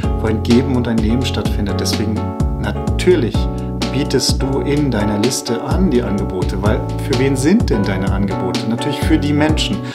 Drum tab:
HH |xxxxxxxxxxxxxx|xxxxxxxxxxxxxx|xxxxxxxxxxxxxx|
SD |--o-oo--oo----|--o---o-o--o-o|-oo--o-oo----o|
BD |o---o-o---o-o-|o---o-----o--o|o---o-o---o-o-|